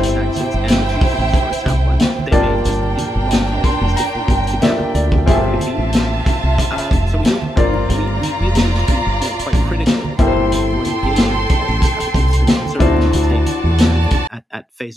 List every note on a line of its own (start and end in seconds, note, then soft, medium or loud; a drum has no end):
0.00 0.28 G1 loud
0.00 2.28 C4 medium
0.00 2.28 E4 medium
0.00 2.29 E4 loud
0.00 2.29 G4 medium
0.00 2.29 A4 medium
0.00 2.28 C5 medium
0.00 2.29 C5 medium
0.00 2.29 G5 loud
0.00 closed hi-hat medium
0.00 muted conga soft
0.00 low conga medium
0.36 closed hi-hat medium
0.36 high conga medium
0.54 0.96 G1 medium
0.68 snare loud
0.68 closed hi-hat medium
0.68 high conga soft
0.86 snare soft
0.86 muted conga soft
1.01 kick loud
1.01 open hi-hat soft
1.18 1.32 A1 medium
1.34 kick medium
1.34 closed hi-hat medium
1.34 muted conga soft
1.51 muted fingered electric bass stroke soft
1.51 closed hi-hat medium
1.66 1.96 C2 medium
1.66 kick medium
1.66 closed hi-hat medium
2.00 snare loud
2.00 closed hi-hat medium
2.00 muted conga soft
2.00 high conga medium
2.19 muted conga soft
2.19 high conga medium
2.31 2.61 G1 loud
2.31 4.57 A#3 medium
2.31 5.24 D4 loud
2.31 4.57 F4 medium
2.31 4.58 G4 medium
2.31 5.24 A#4 medium
2.31 4.58 D5 medium
2.31 5.24 G5 loud
2.31 4.58 A5 medium
2.31 kick loud
2.31 closed hi-hat medium
2.50 low conga medium
2.65 2.94 G1 loud
2.65 closed hi-hat medium
2.65 muted conga soft
2.65 low conga medium
2.83 muted conga soft
2.98 closed hi-hat medium
2.98 high conga medium
3.15 3.58 G1 loud
3.31 snare loud
3.31 closed hi-hat loud
3.31 muted conga soft
3.31 high conga soft
3.49 muted conga soft
3.64 3.94 C6 medium
3.64 muted fingered electric bass stroke soft
3.64 kick medium
3.64 closed hi-hat medium
3.81 3.95 F1 medium
3.96 4.27 A#5 medium
3.96 closed hi-hat loud
3.96 muted conga soft
4.15 muted fingered electric bass stroke soft
4.28 4.58 G1 medium
4.28 4.60 G5 medium
4.28 kick medium
4.28 closed hi-hat medium
4.47 closed hi-hat medium
4.62 5.27 A#3 medium
4.62 5.25 F4 medium
4.62 5.25 G4 soft
4.62 5.28 A4 soft
4.62 4.93 D5 medium
4.62 4.92 E5 medium
4.62 snare loud
4.62 closed hi-hat medium
4.62 muted conga soft
4.62 high conga medium
4.80 high conga medium
4.94 5.24 D2 loud
4.94 5.25 D5 medium
4.94 closed hi-hat medium
5.12 kick loud
5.12 low conga medium
5.26 5.57 G1 loud
5.26 7.52 C4 medium
5.26 7.52 F4 medium
5.26 7.53 F4 medium
5.26 7.53 G4 medium
5.26 5.34 G#4 medium
5.26 7.53 E5 medium
5.26 7.53 A5 medium
5.26 kick loud
5.26 closed hi-hat medium
5.26 low conga medium
5.34 7.56 A4 medium
5.44 muted conga soft
5.60 closed hi-hat medium
5.60 high conga medium
5.78 6.20 A1 medium
5.93 snare loud
5.93 closed hi-hat loud
5.93 high conga soft
6.26 kick loud
6.26 closed hi-hat medium
6.43 6.57 C2 medium
6.58 kick medium
6.58 closed hi-hat loud
6.58 muted conga soft
6.76 muted fingered electric bass stroke soft
6.76 closed hi-hat medium
6.76 muted conga soft
6.91 7.21 F1 medium
6.91 kick medium
6.91 closed hi-hat medium
7.24 snare loud
7.24 closed hi-hat medium
7.24 high conga medium
7.42 muted conga soft
7.42 high conga medium
7.56 7.86 G1 medium
7.56 10.14 C4 medium
7.56 10.15 F4 medium
7.56 10.15 A#4 medium
7.56 10.15 D5 medium
7.56 10.15 A#5 loud
7.56 kick loud
7.56 closed hi-hat medium
7.74 low conga medium
7.89 8.18 G1 loud
7.89 closed hi-hat medium
7.89 muted conga soft
7.89 low conga medium
8.08 muted conga soft
8.22 closed hi-hat medium
8.22 high conga medium
8.40 8.83 F1 medium
8.55 snare loud
8.55 closed hi-hat loud
8.55 muted conga soft
8.55 high conga soft
8.72 snare soft
8.72 muted conga soft
8.88 kick medium
8.88 closed hi-hat medium
9.06 9.19 G1 medium
9.21 closed hi-hat medium
9.39 muted fingered electric bass stroke soft
9.39 closed hi-hat medium
9.53 9.82 A1 medium
9.53 kick medium
9.53 closed hi-hat medium
9.86 snare loud
9.86 closed hi-hat medium
9.86 high conga medium
10.05 muted conga soft
10.05 high conga medium
10.18 10.77 G1 loud
10.18 12.77 C4 medium
10.18 12.77 E4 medium
10.18 12.77 G4 medium
10.18 12.76 A4 medium
10.18 12.77 A4 medium
10.18 10.27 A#4 medium
10.18 12.76 G5 medium
10.18 12.76 C6 loud
10.18 kick loud
10.18 closed hi-hat medium
10.27 12.79 C5 medium
10.37 low conga medium
10.52 closed hi-hat medium
10.52 muted conga soft
10.52 low conga medium
10.70 muted conga soft
10.85 closed hi-hat medium
10.85 high conga medium
11.03 11.45 G1 medium
11.16 snare loud
11.16 closed hi-hat loud
11.16 high conga soft
11.35 muted conga soft
11.49 kick loud
11.49 closed hi-hat medium
11.68 11.81 A1 loud
11.82 kick loud
11.82 closed hi-hat medium
11.82 muted conga soft
12.00 muted fingered electric bass stroke soft
12.00 closed hi-hat medium
12.14 12.44 C2 medium
12.14 kick medium
12.14 closed hi-hat medium
12.33 closed hi-hat medium
12.47 snare loud
12.47 closed hi-hat medium
12.47 muted conga soft
12.47 high conga medium
12.66 high conga medium
12.79 13.10 D2 loud
12.79 14.28 D4 medium
12.79 14.28 E4 medium
12.79 12.87 F4 medium
12.79 14.28 F#4 medium
12.79 14.28 A4 medium
12.79 14.28 C5 medium
12.79 14.28 D5 medium
12.79 14.28 A5 loud
12.79 kick loud
12.79 closed hi-hat medium
12.86 14.28 F#4 medium
12.97 snare soft
12.97 low conga medium
13.13 13.43 D2 loud
13.13 closed hi-hat medium
13.13 low conga medium
13.30 muted conga soft
13.46 closed hi-hat medium
13.46 high conga medium
13.64 14.06 E2 medium
13.78 snare loud
13.78 closed hi-hat loud
13.78 muted conga soft
13.78 high conga medium
14.11 muted fingered electric bass stroke soft
14.11 kick medium
14.11 closed hi-hat medium